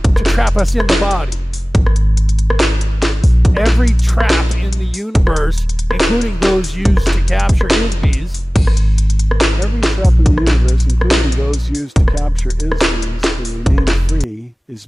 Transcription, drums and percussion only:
0.04 kick loud
0.04 closed hi-hat medium
0.16 cross-stick medium
0.26 snare medium
0.26 closed hi-hat medium
0.47 closed hi-hat medium
0.59 closed hi-hat medium
0.68 closed hi-hat medium
0.80 cross-stick medium
0.90 snare loud
0.90 closed hi-hat medium
1.11 closed hi-hat medium
1.32 closed hi-hat medium
1.53 open hi-hat medium
1.75 kick loud
1.75 closed hi-hat medium
1.86 cross-stick medium
1.96 closed hi-hat medium
2.17 closed hi-hat medium
2.29 closed hi-hat medium
2.39 closed hi-hat medium
2.50 cross-stick medium
2.60 snare loud
2.60 closed hi-hat medium
2.81 closed hi-hat medium
3.02 snare medium
3.02 closed hi-hat medium
3.24 open hi-hat medium
3.45 kick loud
3.45 closed hi-hat medium
3.57 cross-stick medium
3.66 snare medium
3.66 closed hi-hat medium
3.87 closed hi-hat medium
3.99 closed hi-hat medium
4.09 closed hi-hat medium
4.20 cross-stick medium
4.30 snare loud
4.30 closed hi-hat medium
4.51 closed hi-hat medium
4.73 closed hi-hat medium
4.94 open hi-hat loud
5.15 kick loud
5.15 closed hi-hat medium
5.27 cross-stick medium
5.36 closed hi-hat medium
5.58 closed hi-hat medium
5.69 closed hi-hat medium
5.79 closed hi-hat medium
5.91 cross-stick medium
6.00 snare loud
6.00 closed hi-hat medium
6.21 closed hi-hat medium
6.43 snare medium
6.43 closed hi-hat medium
6.64 open hi-hat loud
6.85 kick loud
6.85 closed hi-hat medium
6.97 cross-stick medium
7.07 snare medium
7.07 closed hi-hat medium
7.28 closed hi-hat medium
7.40 closed hi-hat medium
7.49 kick medium
7.49 closed hi-hat medium
7.61 cross-stick medium
7.70 snare loud
7.70 closed hi-hat medium
7.92 closed hi-hat medium
8.03 kick medium
8.13 closed hi-hat medium
8.34 open hi-hat medium
8.56 kick loud
8.56 closed hi-hat medium
8.56 crash medium
8.67 cross-stick medium
8.77 closed hi-hat medium
8.98 closed hi-hat medium
9.10 closed hi-hat medium
9.19 closed hi-hat medium
9.31 cross-stick medium
9.41 snare loud
9.41 closed hi-hat medium
9.62 closed hi-hat medium
9.83 snare medium
9.83 closed hi-hat medium
10.05 open hi-hat medium
10.26 kick loud
10.26 closed hi-hat medium
10.38 cross-stick medium
10.47 snare medium
10.47 closed hi-hat medium
10.68 closed hi-hat medium
10.80 closed hi-hat medium
10.90 closed hi-hat medium
11.01 cross-stick medium
11.11 snare loud
11.11 closed hi-hat medium
11.32 closed hi-hat medium
11.54 closed hi-hat medium
11.75 open hi-hat medium
11.96 kick loud
11.96 closed hi-hat medium
12.08 cross-stick medium
12.17 closed hi-hat medium
12.39 closed hi-hat medium
12.50 closed hi-hat medium
12.60 closed hi-hat medium
12.72 cross-stick medium
12.81 snare loud
12.81 closed hi-hat medium
13.02 closed hi-hat medium
13.24 snare medium
13.24 closed hi-hat medium
13.45 open hi-hat medium
13.66 kick loud
13.66 closed hi-hat medium
13.78 cross-stick medium
13.87 snare medium
13.87 closed hi-hat medium
14.09 closed hi-hat medium
14.21 closed hi-hat medium

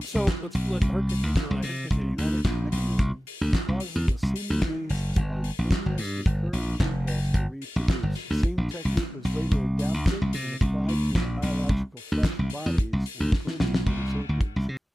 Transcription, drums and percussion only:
0.01 open hi-hat medium
0.27 kick medium
0.27 snare loud
0.27 clap medium
0.27 closed hi-hat medium
0.55 open hi-hat medium
0.82 kick loud
0.82 closed hi-hat medium
1.09 open hi-hat medium
1.36 kick loud
1.36 snare loud
1.36 clap medium
1.36 closed hi-hat medium
1.62 open hi-hat medium
1.91 kick medium
1.91 closed hi-hat medium
2.18 open hi-hat medium
2.45 kick loud
2.45 snare medium
2.45 clap medium
2.45 closed hi-hat medium
2.72 open hi-hat medium
2.99 kick loud
2.99 closed hi-hat medium
3.27 open hi-hat medium
3.53 kick loud
3.53 snare medium
3.53 clap medium
3.53 closed hi-hat medium
3.80 open hi-hat medium
4.08 kick medium
4.08 closed hi-hat medium
4.36 open hi-hat medium
4.62 kick medium
4.62 snare loud
4.62 clap medium
4.62 closed hi-hat medium
4.89 open hi-hat medium
5.16 kick loud
5.16 closed hi-hat medium
5.44 open hi-hat soft
5.71 kick loud
5.71 snare loud
5.71 clap medium
5.71 closed hi-hat medium
5.98 open hi-hat medium
6.26 kick loud
6.26 closed hi-hat medium
6.53 open hi-hat medium
6.80 kick loud
6.80 snare loud
6.80 clap medium
6.80 closed hi-hat medium
7.07 open hi-hat medium
7.34 kick medium
7.34 closed hi-hat medium
7.62 open hi-hat medium
7.88 kick loud
7.88 snare loud
7.88 clap medium
7.88 closed hi-hat medium
8.15 open hi-hat medium
8.43 kick loud
8.43 closed hi-hat medium
8.71 open hi-hat medium
8.97 kick medium
8.97 snare loud
8.97 clap medium
8.97 closed hi-hat medium
9.25 open hi-hat medium
9.52 kick loud
9.52 closed hi-hat medium
9.79 open hi-hat medium
10.06 kick loud
10.06 snare loud
10.06 clap medium
10.06 closed hi-hat medium
10.33 open hi-hat medium
10.61 kick medium
10.61 closed hi-hat medium
10.89 open hi-hat medium
11.15 kick medium
11.15 snare loud
11.15 clap medium
11.42 open hi-hat medium
11.69 kick loud
11.69 closed hi-hat medium
11.97 open hi-hat medium
12.23 kick loud
12.23 snare loud
12.23 clap medium
12.23 closed hi-hat medium
12.50 open hi-hat medium
12.78 kick loud
12.78 closed hi-hat medium
13.06 open hi-hat medium
13.32 kick loud
13.32 snare medium
13.47 snare medium
13.60 snare medium
13.74 snare loud
13.87 kick loud
13.87 crash medium
14.41 kick medium
14.41 closed hi-hat medium

